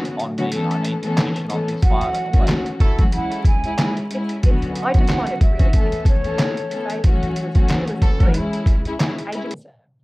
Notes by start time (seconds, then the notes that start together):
Already playing: D3 F#3 B3 C#4 F#4
0.05 closed hi-hat
0.20 closed hi-hat
0.38 D3 F#3 B3 C#4 F#4, closed hi-hat
0.52 E3 A3 B3 C#4 A4, closed hi-hat
0.71 closed hi-hat
0.85 closed hi-hat
1.03 E3 A3 B3 C#4 A4, closed hi-hat
1.17 snare, clap, closed hi-hat
1.36 closed hi-hat
1.49 E3 A3 B3 C#4 A4, closed hi-hat
1.68 closed hi-hat
1.82 E3 F#3 A3 C#4 F#4 F#5, kick, closed hi-hat
2.01 closed hi-hat
2.15 closed hi-hat
2.32 E3 F#3 A3 C#4 F#4, kick, closed hi-hat
2.47 snare, clap, closed hi-hat
2.66 closed hi-hat
2.80 F#3 E4 A4 E5, kick, snare, closed hi-hat
2.99 E3 F#3 A3 C#4 F#4, kick, closed hi-hat
3.12 G#3 C#4 E4 F#5, closed hi-hat
3.32 closed hi-hat
3.45 G#5, kick, closed hi-hat
3.64 G#3 C#4 E4, closed hi-hat
3.78 G#3 C#4 E4, snare, clap, closed hi-hat
3.97 closed hi-hat
4.11 G#3 C#4 E4, closed hi-hat
4.29 closed hi-hat
4.43 D3 F#3 B3 C#4 F#4, kick, closed hi-hat
4.62 closed hi-hat
4.75 F#5, closed hi-hat
4.94 D3 F#3 B3 C#4 F#4, kick, closed hi-hat
5.08 snare, clap, closed hi-hat
5.27 closed hi-hat
5.41 E5, kick, closed hi-hat
5.59 D3 F#3 B3 C#4 F#4, kick, closed hi-hat
5.73 E3 A3 B3 C#4 A4, kick, closed hi-hat
5.92 closed hi-hat
6.05 C#5, kick, closed hi-hat
6.24 E3 A3 B3 C#4 A4, closed hi-hat
6.39 snare, clap, closed hi-hat
6.57 closed hi-hat
6.71 E3 A3 B3 C#4 A4, closed hi-hat
6.90 closed hi-hat
7.04 E3 F#3 A3 C#4 F#4, kick, closed hi-hat
7.23 closed hi-hat
7.36 closed hi-hat
7.54 E3 F#3 A3 C#4 F#4, kick, closed hi-hat
7.68 snare, clap, closed hi-hat
7.88 closed hi-hat
8.02 E3 C#4 A4, kick, snare, closed hi-hat
8.20 E3 F#3 A3 C#4 F#4, kick, closed hi-hat
8.34 G#3 C#4 E4, closed hi-hat
8.53 closed hi-hat
8.66 kick, closed hi-hat
8.85 G#3 C#4 E4, closed hi-hat
9.00 G#3 C#4 E4, snare, clap, closed hi-hat
9.19 closed hi-hat
9.32 G#3 C#4 E4, closed hi-hat
9.51 closed hi-hat